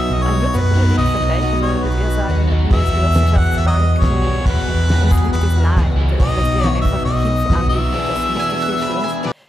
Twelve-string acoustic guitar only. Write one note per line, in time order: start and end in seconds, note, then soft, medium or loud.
0.00 0.10 B2 medium
0.00 0.10 B3 medium
0.00 0.10 D#4 medium
0.00 0.11 F#4 medium
0.10 0.32 F#3 medium
0.10 0.32 B3 soft
0.10 0.32 D#4 medium
0.10 0.31 F#4 medium
0.32 0.53 B3 soft
0.32 0.53 D#4 soft
0.32 0.53 F#4 medium
0.53 0.75 B2 medium
0.53 0.76 F#3 medium
0.53 0.76 B3 medium
0.53 0.75 D#4 medium
0.53 0.74 F#4 medium
0.76 0.98 B3 soft
0.76 0.98 D#4 soft
0.76 0.97 F#4 medium
0.98 1.19 B2 medium
0.98 1.20 F#3 medium
0.98 1.20 B3 medium
0.98 1.20 D#4 medium
0.98 1.19 F#4 medium
1.21 1.41 B3 soft
1.21 1.41 D#4 soft
1.21 1.42 F#4 soft
1.42 1.85 B2 medium
1.42 1.85 F#3 medium
1.42 1.85 B3 medium
1.42 1.85 D#4 medium
1.42 1.87 F#4 medium
1.85 2.07 F#3 medium
1.85 2.07 B3 medium
1.85 2.06 D#4 medium
1.85 2.05 F#4 medium
2.06 2.28 B3 soft
2.06 2.29 D#4 soft
2.06 2.28 F#4 soft
2.29 2.50 B2 medium
2.29 2.51 F#3 medium
2.29 2.51 B3 medium
2.29 2.50 D#4 medium
2.29 2.49 F#4 medium
2.51 2.71 B3 soft
2.51 2.72 D#4 soft
2.51 2.71 F#4 medium
2.71 2.93 E2 medium
2.71 2.94 B2 medium
2.71 2.94 F#3 medium
2.71 2.93 G#3 medium
2.71 2.93 B3 medium
2.71 2.92 F#4 medium
2.93 3.13 F#3 soft
2.93 3.14 G#3 soft
2.93 3.14 B3 soft
2.93 3.14 F#4 soft
3.14 3.58 E2 medium
3.14 3.59 B2 medium
3.14 3.57 F#3 medium
3.14 3.57 G#3 medium
3.14 3.58 B3 medium
3.14 3.59 F#4 medium
3.58 3.79 F#3 medium
3.58 3.79 G#3 medium
3.58 3.79 B3 medium
3.58 3.77 F#4 medium
3.79 4.01 F#3 soft
3.79 4.01 G#3 soft
3.79 4.01 B3 soft
3.79 4.01 F#4 soft
4.02 4.24 E2 medium
4.02 4.24 B2 medium
4.02 4.24 F#3 medium
4.02 4.24 G#3 medium
4.02 4.24 B3 medium
4.02 4.23 F#4 medium
4.24 4.45 F#3 soft
4.24 4.46 G#3 soft
4.24 4.46 B3 soft
4.24 4.46 F#4 soft
4.46 4.68 E2 medium
4.46 4.68 B2 medium
4.46 4.68 F#3 medium
4.46 4.68 G#3 medium
4.46 4.67 B3 medium
4.46 4.67 F#4 medium
4.68 4.89 F#3 soft
4.68 4.89 G#3 soft
4.68 4.89 B3 soft
4.68 4.90 F#4 medium
4.89 5.33 E2 medium
4.89 5.33 B2 medium
4.89 5.34 F#3 medium
4.89 5.33 G#3 medium
4.89 5.35 B3 medium
4.89 5.36 F#4 medium
5.34 5.55 F#3 medium
5.34 5.56 G#3 medium
5.34 5.55 B3 medium
5.34 5.55 F#4 medium
5.56 5.77 F#3 soft
5.56 5.78 G#3 soft
5.56 5.77 B3 soft
5.56 5.77 F#4 soft
5.78 5.99 E2 medium
5.78 5.99 B2 medium
5.78 5.99 F#3 medium
5.78 5.99 G#3 medium
5.78 5.98 B3 medium
5.78 5.97 F#4 medium
5.98 6.19 F#3 soft
5.98 6.21 G#3 medium
5.98 6.20 B3 medium
5.98 6.20 F#4 medium
6.20 6.42 B2 medium
6.20 6.42 F#3 medium
6.20 6.42 B3 medium
6.20 6.41 D#4 medium
6.20 6.40 F#4 medium
6.41 6.63 B3 soft
6.41 6.64 D#4 soft
6.41 6.63 F#4 soft
6.64 7.07 B2 medium
6.64 7.06 F#3 medium
6.64 7.07 B3 medium
6.64 7.07 D#4 medium
6.64 7.07 F#4 medium
7.07 7.29 F#3 medium
7.07 7.29 B3 medium
7.07 7.29 D#4 medium
7.07 7.27 F#4 medium
7.29 7.51 B3 soft
7.29 7.51 D#4 soft
7.29 7.50 F#4 soft
7.51 7.73 B2 medium
7.51 7.72 F#3 medium
7.51 7.73 B3 medium
7.51 7.72 D#4 medium
7.51 7.71 F#4 medium
7.72 7.93 B3 soft
7.72 7.94 D#4 medium
7.72 7.93 F#4 soft
7.93 8.15 E2 medium
7.93 8.15 B2 medium
7.93 8.15 E3 medium
7.93 8.14 B3 medium
7.93 8.14 D4 medium
7.93 8.13 G#4 medium
8.15 8.35 E3 soft
8.15 8.35 B3 soft
8.15 8.35 D4 soft
8.15 8.36 G#4 soft
8.35 8.80 E2 medium
8.35 8.80 B2 medium
8.35 8.78 E3 medium
8.35 8.79 B3 medium
8.35 8.80 D4 medium
8.35 8.80 G#4 medium
8.79 9.02 E3 medium
8.79 9.01 B3 medium
8.79 9.01 D4 medium
8.79 9.00 G#4 medium
9.01 9.22 E3 soft
9.01 9.23 B3 soft
9.01 9.23 D4 soft
9.01 9.23 G#4 medium
9.23 9.32 E2 medium
9.23 9.32 B2 medium
9.23 9.32 E3 medium
9.23 9.32 B3 medium
9.23 9.32 D4 medium
9.23 9.32 G#4 medium